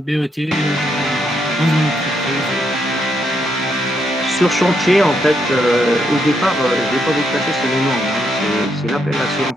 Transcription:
distorted electric guitar
0.51 G2 D3 G3 B3 D4
0.76 G2 D3 G3 B3 D4
1.02 G2 D3 G3 B3 D4
1.26 G2 D3 G3 B3 D4
1.50 A#2 D3 F3 A#3 D4
1.76 A#2 D3 F3 A#3 D4
2.00 A#2 D3 F3 A#3 D4
2.25 A#2 D3 F3 A#3 D4
2.49 C3 G3 C4 E4
2.73 C3 G3 C4 E4
2.98 C3 G3 C4 E4
3.22 C3 G3 C4 E4
3.46 C3 G3 C4 E4
3.70 C3 G3 C4 E4
3.96 C3 G3 C4 E4
4.21 C3 G3 C4 E4
4.47 G2 D3 G3 B3 D4
4.71 G2 D3 G3 B3 D4
4.95 G2 D3 G3 B3 D4
5.21 G2 D3 G3 B3 D4
5.43 A#2 D3 F3 A#3 D4
5.67 A#2 D3 F3 A#3 D4
5.92 A#2 D3 F3 A#3 D4
6.15 A#2 D3 F3 A#3 D4
6.42 C3 G3 C4 E4
6.66 C3 G3 C4 E4
6.90 C3 G3 C4 E4
7.16 C3 G3 C4 E4
7.40 C3 G3 C4 E4
7.63 C3 G3 C4 E4
7.89 C3 G3 C4 E4
8.13 C3 G3 C4 E4
8.38 G2 D3 G3
8.64 G2 D3
8.89 G2 D3
9.13 G2 D3 G3
9.39 A#2 D3 F3

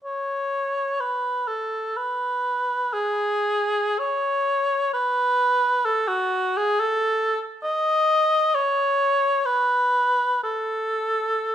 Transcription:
cor anglais
0.04 C#5
1.00 B4
1.48 A4
1.97 B4
2.93 G#4
3.99 C#5
4.93 B4
5.85 A4
6.08 F#4
6.57 G#4
6.80 A4
7.64 D#5
8.55 C#5
9.46 B4
10.43 A4

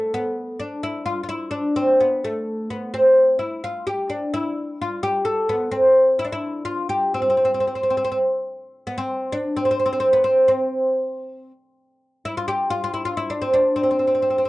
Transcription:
oud
Already playing: A3
0.14 B3
0.59 D4
0.83 E4
1.06 F4
1.23 F4
1.29 E4
1.51 D4
1.76 C4
2.00 B3
2.24 A3
2.70 B3
2.94 C4
3.39 E4
3.64 F4
3.87 G4
4.10 D4
4.34 E4
4.82 F4
5.03 G4
5.25 A4
5.49 B3
5.71 C4
6.19 E4
6.25 D4
6.32 E4
6.65 F4
6.89 G4
7.14 C4
7.22 C4
7.30 C4
7.37 C4
7.45 C4
7.54 C4
7.60 C4
7.67 C4
7.75 C4
7.83 C4
7.90 C4
7.97 C4
8.05 C4
8.12 C4
8.87 B3
8.98 C4
9.32 D4
9.56 C4
9.65 C4
9.71 C4
9.80 C4
9.86 C4
9.93 C4
10.00 C4
10.13 B3
10.24 C4
10.48 C4
12.25 E4
12.37 F4
12.48 G4
12.70 F4
12.84 F4
12.94 E4
13.05 F4
13.17 E4
13.30 D4
13.42 C4
13.54 D4
13.76 C4
13.83 C4
13.91 C4
13.99 C4
14.07 C4
14.15 C4
14.22 C4
14.30 C4
14.38 C4
14.45 C4

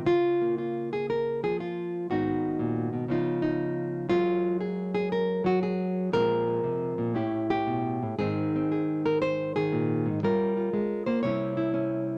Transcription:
nylon-string guitar
0.06 C#3 F4
0.41 A#3
0.58 F4
0.93 G#4
1.10 A#4
1.43 F3 G#4
1.60 F4
2.10 G#2 D#3 B3 D#4 F#4
2.59 A#2
2.93 B2
3.08 C#3 F3 B3 D#4 F4
3.42 D#4
4.09 F#2 F#3 G#3 C#4 F4
4.61 G#4
4.95 G#4
5.12 A#4
5.44 F#3 F#4
5.63 G#4
6.12 A#2 F3 G#3 C4 A#4
6.48 G#3
6.64 C3
6.98 A#2
7.14 A2 C#4 E4 G4
7.50 G4
7.67 B2
8.03 A2
8.18 G#2 D#3 C4 D#4 G#4
8.56 C4
8.72 G#4
9.06 A#4
9.22 C5
9.56 D#3 G#4
9.72 A#2
10.06 G#2
10.23 G3 C#4 F4 A#4
10.57 F4
10.73 G#3
11.06 A#3 C5
11.23 C3 G3 C#4 E4 C#5
11.57 E4
11.74 C#4

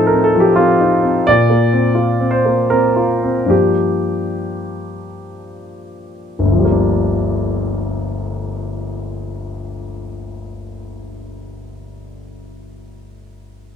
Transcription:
grand piano
Already playing: A2 F3 C4 D#4 A4 C5
0.07 A#4
0.13 C4
0.24 A4
0.35 F3
0.40 G4
0.56 C4 F4
0.80 D#4
1.03 C4
1.27 A#2 D5
1.50 A#3
1.73 C4
1.95 F4
2.20 C4
2.31 C5
2.45 A#3
2.70 C4 A#4
2.96 F4
3.23 C4
3.46 G2 F3 A#3 D4 G4
6.39 G1
6.45 D2
6.52 F3
6.59 G3
6.65 A#3
6.72 D4

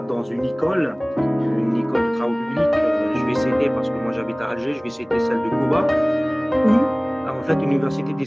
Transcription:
grand piano
Already playing: C#3 G#3 C4 D#4 F4
0.38 C5
0.62 D#5
1.00 C#5
1.17 C#3 G#3 B3 D#4 E4
1.95 A#3 A#4
2.57 D4 D5
2.73 D#4 D#5
3.14 C3 A#3 D#4
3.35 C4 C5
3.52 C4 C5
5.11 A#3 A#4
5.51 C3 A#3 D#4
5.73 D4 D5
5.89 D#4 D#5
6.52 C4 C5
6.68 C4 C5
7.49 D#3 G3 C#4

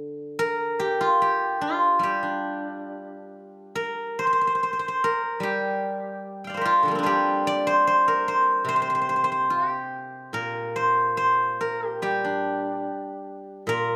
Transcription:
guzheng
Already playing: D3 D5
0.39 A#4
0.79 G4
1.01 F4
1.22 G4
1.61 F4
1.99 G3
2.03 G4
2.23 D4
3.75 A#4
4.19 C5
4.27 C5
4.33 C5
4.41 C5
4.47 C5
4.55 C5
4.63 C5
4.73 C5
4.79 C5
4.88 C5
5.04 A#4
5.40 G3 G4
6.44 F5 G5
6.50 D5
6.54 A#4 C5
6.61 G4
6.65 F4
6.83 D3 F3
6.88 G3 A#3
6.95 C4 D4
7.03 G3 F4 G4
7.47 D5
7.67 C5
7.87 C5
8.08 A#4
8.28 C5
8.65 C3 C5
8.76 C5
8.82 C5
8.90 C5
8.95 C5
9.01 C5
9.09 C5
9.16 C5
9.24 C5
9.32 C5
9.50 F4
9.68 G4
10.33 A#2 A#4
10.76 C5
11.17 C5
11.61 A#4
11.88 G4
12.02 G3 G4
12.24 D4
13.67 A#2 A#4

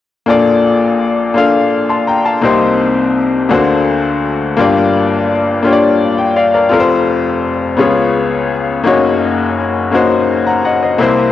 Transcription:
upright piano
0.26 A#1 A#2 A#3 D4 F4 A4 D5
1.34 A#3 D4 F4 A4 F5
1.89 A5 C6
2.07 G5 A#5
2.26 F5 A5
2.42 C2 C3 A#3 C4 D#4 G4 C5
3.49 D2 D3 A#3 D4 F#4 A4
3.53 C5
4.57 G1 G2 A#3 D4 F4 G4 D5
5.63 A#3 D4 F4 G4 C#5
5.73 D5
6.18 G5
6.36 D5 F5
6.54 A#4 D5
6.69 F1 F2 F4 A4 A#4
6.80 C5
7.77 C#2 C#3 B3 C#4 F4 G#4 C#5
8.83 F#1 F#2 A#3 C#4 D#4 F#4 C#5
9.91 A#3 C#4 D#4 F#4 C5
10.47 F#5 A#5
10.65 D#5 F#5
10.83 C5 D#5
10.98 C2 C3 A#3 C4 E4 G4 C5

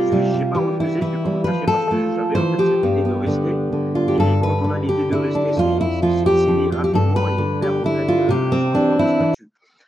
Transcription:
steel-string acoustic guitar
Already playing: C4 F4 G4
0.12 C3 G3
0.34 G3
0.55 E3 G4
0.80 E4
1.01 E3 E4
1.25 G3
1.44 F3 B4
1.68 A4
1.91 A3 F4
2.35 E3 C5
2.58 F3 G4
2.83 G2 B3
3.05 B3
3.26 D3 B3
3.73 D3
3.95 D4 F4
4.08 G4
4.18 G2 A4
4.43 B4
4.64 D3
4.89 G4
5.12 D3 E4
5.35 D4
5.57 F2 F4
5.81 E4
6.02 F3 F4
6.26 G4
6.48 F3
6.72 F4
6.84 G4
6.94 G2 A4
7.16 B4
7.38 D3
7.62 G4
7.84 D3 E4
8.08 F4
8.29 C3 G4
8.52 C4
8.74 E3 D4
8.99 E4
9.20 E3

